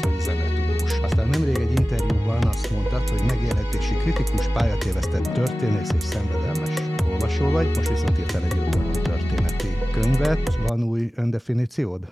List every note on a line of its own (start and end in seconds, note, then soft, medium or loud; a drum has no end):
0.00 0.92 D#2 loud
0.00 8.69 D#3 medium
0.00 1.74 F#3 medium
0.00 1.74 F#4 medium
0.00 0.21 A#4 loud
0.00 kick loud
0.00 closed hi-hat medium
0.25 0.42 G#4 medium
0.25 closed hi-hat medium
0.47 0.64 F#4 medium
0.68 0.86 G#4 medium
0.79 closed hi-hat medium
0.90 1.03 C#2 loud
0.90 1.51 A#4 medium
0.90 closed hi-hat loud
1.01 1.11 D#2 loud
1.12 1.33 D#2 loud
1.12 kick medium
1.34 1.55 D#2 loud
1.34 snare loud
1.34 closed hi-hat medium
1.55 1.76 D#2 loud
1.55 1.73 G#4 medium
1.55 cross-stick loud
1.55 closed hi-hat medium
1.77 1.98 G#1 loud
1.77 5.22 B3 medium
1.77 5.22 G#4 medium
1.77 1.95 G#4 medium
1.77 kick loud
1.77 closed hi-hat medium
1.99 2.09 F#1 loud
1.99 2.60 A#4 medium
1.99 closed hi-hat medium
2.10 2.33 G#2 loud
2.10 kick medium
2.31 2.42 D#2 loud
2.42 3.47 G#1 loud
2.42 kick loud
2.53 closed hi-hat medium
2.64 2.82 B4 medium
2.64 snare loud
2.64 closed hi-hat loud
2.86 3.27 B4 medium
3.08 closed hi-hat medium
3.19 closed hi-hat soft
3.29 3.47 G#4 medium
3.29 cross-stick loud
3.29 closed hi-hat medium
3.51 4.56 G#1 loud
3.51 3.68 B4 loud
3.51 kick loud
3.51 closed hi-hat medium
3.73 3.90 A#4 medium
3.73 closed hi-hat medium
3.95 4.12 G#4 medium
4.16 4.34 A#4 medium
4.16 cross-stick medium
4.27 closed hi-hat loud
4.38 4.69 B4 medium
4.38 closed hi-hat loud
4.60 4.81 G#1 loud
4.60 kick medium
4.71 5.02 A#4 medium
4.81 5.02 B1 loud
4.81 snare loud
4.81 closed hi-hat soft
4.92 closed hi-hat medium
5.03 5.25 D#2 loud
5.03 5.21 G#4 medium
5.03 cross-stick loud
5.03 closed hi-hat medium
5.19 8.66 D#3 medium
5.25 8.69 F#3 medium
5.25 8.69 A#3 medium
5.25 10.69 F#4 medium
5.25 5.43 D#5 medium
5.25 closed hi-hat medium
5.31 8.72 A#3 medium
5.47 6.08 F#4 medium
5.47 closed hi-hat medium
5.90 6.46 D#2 loud
5.90 kick loud
6.01 closed hi-hat loud
6.12 6.29 A#4 medium
6.12 snare loud
6.12 closed hi-hat loud
6.34 6.75 A#4 medium
6.45 6.96 D#3 loud
6.55 closed hi-hat medium
6.66 closed hi-hat soft
6.77 6.95 F#4 medium
6.77 cross-stick loud
6.77 closed hi-hat medium
6.99 7.87 D#2 loud
6.99 7.17 A#4 medium
6.99 kick loud
6.99 closed hi-hat medium
7.21 7.38 G#4 medium
7.21 closed hi-hat medium
7.43 7.60 F#4 medium
7.64 7.81 G#4 medium
7.75 closed hi-hat loud
7.86 7.98 C#2 loud
7.86 8.47 A#4 medium
7.86 closed hi-hat loud
7.97 8.07 D#2 loud
8.08 8.29 D#2 loud
8.08 kick medium
8.29 8.50 D#2 loud
8.29 snare loud
8.29 closed hi-hat medium
8.51 8.72 D#2 loud
8.51 8.69 F#4 medium
8.51 cross-stick medium
8.51 closed hi-hat medium
8.67 10.69 E3 medium
8.73 8.94 E1 loud
8.73 10.69 E3 medium
8.73 10.69 F#3 medium
8.73 10.69 G#3 medium
8.73 10.69 B3 medium
8.73 8.91 E4 medium
8.73 kick loud
8.73 closed hi-hat medium
8.78 10.69 G#3 medium
8.94 9.05 D#1 loud
8.94 9.56 G#4 medium
8.94 closed hi-hat medium
9.06 9.29 E2 loud
9.06 kick loud
9.27 9.38 B1 loud
9.38 10.43 E1 loud
9.38 kick loud
9.49 closed hi-hat medium
9.59 9.77 B4 medium
9.59 snare loud
9.59 closed hi-hat loud
9.81 10.22 B4 medium
10.03 closed hi-hat medium
10.14 closed hi-hat soft
10.25 10.42 G#4 medium
10.25 cross-stick loud
10.25 closed hi-hat medium
10.47 10.69 E1 loud
10.47 10.64 B4 loud
10.47 kick loud
10.47 closed hi-hat medium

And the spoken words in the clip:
hogy zenetudós. Aztán nemrég egy interjúban azt mondtad, hogy megélhetési kritikus, pályatévesztett történész és szenvedelmes olvasó vagy, most viszont írtál egy irodalom történeti könyvet. Van új öndefiníciód?